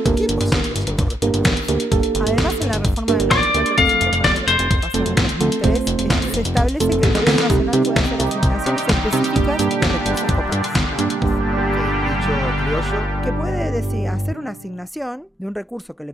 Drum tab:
HH |xxxxxxxxxxxxxxxx|xxxxxxxxxxxxxxxx|xxxxxxxxxxxxxxxx|xxxxxxxxxxxxxxox|
SD |----o-------o---|----o-------o---|----o-------o---|----o-------oooo|
BD |o---o---o---o---|o---o---o---o---|o---o---o---o---|o---o---o---o---|

HH |x-xxx-xxx-xxx-xx|x-xxx-xxx-xxx-xx|----------------|----------------|
SD |----o-------o---|----o-------o---|----------------|----------------|
BD |o---o---o---o---|o---o---o---o---|o---------------|----------------|